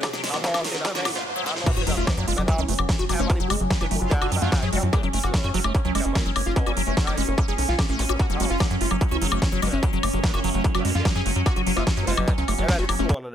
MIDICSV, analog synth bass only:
0, 0, Header, 1, 2, 480
1, 0, Start_track
1, 0, Key_signature, 3, "minor"
1, 0, Tempo, 408163
1, 38, Time_signature, 4, 2, 24, 8
1, 15457, End_track
2, 0, Start_track
2, 0, Title_t, "Analog synth bass"
2, 0, Program_c, 0, 38
2, 2077, Note_on_c, 0, 30, 87
2, 2163, Note_off_c, 0, 30, 0
2, 2197, Note_on_c, 0, 30, 101
2, 2283, Note_off_c, 0, 30, 0
2, 2317, Note_on_c, 0, 30, 96
2, 2403, Note_off_c, 0, 30, 0
2, 2557, Note_on_c, 0, 42, 86
2, 2643, Note_off_c, 0, 42, 0
2, 2677, Note_on_c, 0, 30, 100
2, 2763, Note_off_c, 0, 30, 0
2, 2797, Note_on_c, 0, 30, 97
2, 2883, Note_off_c, 0, 30, 0
2, 3037, Note_on_c, 0, 37, 88
2, 3123, Note_off_c, 0, 37, 0
2, 3157, Note_on_c, 0, 30, 100
2, 3243, Note_off_c, 0, 30, 0
2, 3277, Note_on_c, 0, 30, 91
2, 3363, Note_off_c, 0, 30, 0
2, 3517, Note_on_c, 0, 30, 89
2, 3603, Note_off_c, 0, 30, 0
2, 3637, Note_on_c, 0, 30, 100
2, 3723, Note_off_c, 0, 30, 0
2, 3757, Note_on_c, 0, 30, 92
2, 3843, Note_off_c, 0, 30, 0
2, 3997, Note_on_c, 0, 30, 85
2, 4083, Note_off_c, 0, 30, 0
2, 4117, Note_on_c, 0, 30, 99
2, 4203, Note_off_c, 0, 30, 0
2, 4237, Note_on_c, 0, 30, 96
2, 4323, Note_off_c, 0, 30, 0
2, 4477, Note_on_c, 0, 30, 87
2, 4563, Note_off_c, 0, 30, 0
2, 4597, Note_on_c, 0, 30, 100
2, 4683, Note_off_c, 0, 30, 0
2, 4717, Note_on_c, 0, 30, 97
2, 4803, Note_off_c, 0, 30, 0
2, 4957, Note_on_c, 0, 30, 85
2, 5043, Note_off_c, 0, 30, 0
2, 5077, Note_on_c, 0, 42, 99
2, 5163, Note_off_c, 0, 42, 0
2, 5197, Note_on_c, 0, 42, 92
2, 5283, Note_off_c, 0, 42, 0
2, 5437, Note_on_c, 0, 42, 89
2, 5523, Note_off_c, 0, 42, 0
2, 5557, Note_on_c, 0, 30, 98
2, 5643, Note_off_c, 0, 30, 0
2, 5676, Note_on_c, 0, 42, 95
2, 5763, Note_off_c, 0, 42, 0
2, 5917, Note_on_c, 0, 30, 89
2, 6003, Note_off_c, 0, 30, 0
2, 6037, Note_on_c, 0, 30, 100
2, 6123, Note_off_c, 0, 30, 0
2, 6156, Note_on_c, 0, 30, 97
2, 6243, Note_off_c, 0, 30, 0
2, 6396, Note_on_c, 0, 42, 89
2, 6483, Note_off_c, 0, 42, 0
2, 6517, Note_on_c, 0, 30, 101
2, 6603, Note_off_c, 0, 30, 0
2, 6637, Note_on_c, 0, 30, 96
2, 6723, Note_off_c, 0, 30, 0
2, 6877, Note_on_c, 0, 37, 87
2, 6963, Note_off_c, 0, 37, 0
2, 6997, Note_on_c, 0, 30, 100
2, 7083, Note_off_c, 0, 30, 0
2, 7117, Note_on_c, 0, 30, 92
2, 7203, Note_off_c, 0, 30, 0
2, 7357, Note_on_c, 0, 30, 88
2, 7443, Note_off_c, 0, 30, 0
2, 7477, Note_on_c, 0, 30, 101
2, 7563, Note_off_c, 0, 30, 0
2, 7597, Note_on_c, 0, 30, 94
2, 7683, Note_off_c, 0, 30, 0
2, 7837, Note_on_c, 0, 30, 86
2, 7923, Note_off_c, 0, 30, 0
2, 7957, Note_on_c, 0, 30, 99
2, 8043, Note_off_c, 0, 30, 0
2, 8077, Note_on_c, 0, 30, 92
2, 8163, Note_off_c, 0, 30, 0
2, 8317, Note_on_c, 0, 30, 88
2, 8403, Note_off_c, 0, 30, 0
2, 8437, Note_on_c, 0, 30, 100
2, 8523, Note_off_c, 0, 30, 0
2, 8557, Note_on_c, 0, 30, 93
2, 8643, Note_off_c, 0, 30, 0
2, 8797, Note_on_c, 0, 30, 88
2, 8883, Note_off_c, 0, 30, 0
2, 8917, Note_on_c, 0, 35, 100
2, 9003, Note_off_c, 0, 35, 0
2, 9037, Note_on_c, 0, 35, 93
2, 9123, Note_off_c, 0, 35, 0
2, 9277, Note_on_c, 0, 33, 88
2, 9363, Note_off_c, 0, 33, 0
2, 9397, Note_on_c, 0, 33, 100
2, 9483, Note_off_c, 0, 33, 0
2, 9517, Note_on_c, 0, 33, 90
2, 9603, Note_off_c, 0, 33, 0
2, 9757, Note_on_c, 0, 30, 85
2, 9843, Note_off_c, 0, 30, 0
2, 9877, Note_on_c, 0, 30, 101
2, 9963, Note_off_c, 0, 30, 0
2, 9997, Note_on_c, 0, 30, 94
2, 10083, Note_off_c, 0, 30, 0
2, 10237, Note_on_c, 0, 42, 88
2, 10323, Note_off_c, 0, 42, 0
2, 10357, Note_on_c, 0, 30, 100
2, 10443, Note_off_c, 0, 30, 0
2, 10477, Note_on_c, 0, 30, 96
2, 10563, Note_off_c, 0, 30, 0
2, 10717, Note_on_c, 0, 37, 90
2, 10803, Note_off_c, 0, 37, 0
2, 10837, Note_on_c, 0, 30, 102
2, 10923, Note_off_c, 0, 30, 0
2, 10957, Note_on_c, 0, 30, 93
2, 11043, Note_off_c, 0, 30, 0
2, 11197, Note_on_c, 0, 30, 87
2, 11283, Note_off_c, 0, 30, 0
2, 11317, Note_on_c, 0, 30, 101
2, 11403, Note_off_c, 0, 30, 0
2, 11437, Note_on_c, 0, 30, 91
2, 11523, Note_off_c, 0, 30, 0
2, 11677, Note_on_c, 0, 30, 86
2, 11763, Note_off_c, 0, 30, 0
2, 11798, Note_on_c, 0, 30, 103
2, 11883, Note_off_c, 0, 30, 0
2, 11917, Note_on_c, 0, 30, 93
2, 12003, Note_off_c, 0, 30, 0
2, 12157, Note_on_c, 0, 30, 87
2, 12243, Note_off_c, 0, 30, 0
2, 12277, Note_on_c, 0, 30, 101
2, 12363, Note_off_c, 0, 30, 0
2, 12397, Note_on_c, 0, 30, 97
2, 12483, Note_off_c, 0, 30, 0
2, 12637, Note_on_c, 0, 30, 87
2, 12723, Note_off_c, 0, 30, 0
2, 12757, Note_on_c, 0, 42, 101
2, 12843, Note_off_c, 0, 42, 0
2, 12877, Note_on_c, 0, 42, 91
2, 12963, Note_off_c, 0, 42, 0
2, 13117, Note_on_c, 0, 42, 86
2, 13203, Note_off_c, 0, 42, 0
2, 13237, Note_on_c, 0, 30, 101
2, 13323, Note_off_c, 0, 30, 0
2, 13357, Note_on_c, 0, 42, 94
2, 13443, Note_off_c, 0, 42, 0
2, 13597, Note_on_c, 0, 30, 86
2, 13683, Note_off_c, 0, 30, 0
2, 13717, Note_on_c, 0, 30, 101
2, 13803, Note_off_c, 0, 30, 0
2, 13837, Note_on_c, 0, 30, 97
2, 13923, Note_off_c, 0, 30, 0
2, 14077, Note_on_c, 0, 42, 85
2, 14163, Note_off_c, 0, 42, 0
2, 14197, Note_on_c, 0, 30, 101
2, 14283, Note_off_c, 0, 30, 0
2, 14317, Note_on_c, 0, 30, 95
2, 14403, Note_off_c, 0, 30, 0
2, 14557, Note_on_c, 0, 37, 88
2, 14643, Note_off_c, 0, 37, 0
2, 14676, Note_on_c, 0, 30, 101
2, 14763, Note_off_c, 0, 30, 0
2, 14797, Note_on_c, 0, 30, 91
2, 14883, Note_off_c, 0, 30, 0
2, 15037, Note_on_c, 0, 30, 91
2, 15123, Note_off_c, 0, 30, 0
2, 15157, Note_on_c, 0, 30, 100
2, 15243, Note_off_c, 0, 30, 0
2, 15277, Note_on_c, 0, 30, 91
2, 15363, Note_off_c, 0, 30, 0
2, 15457, End_track
0, 0, End_of_file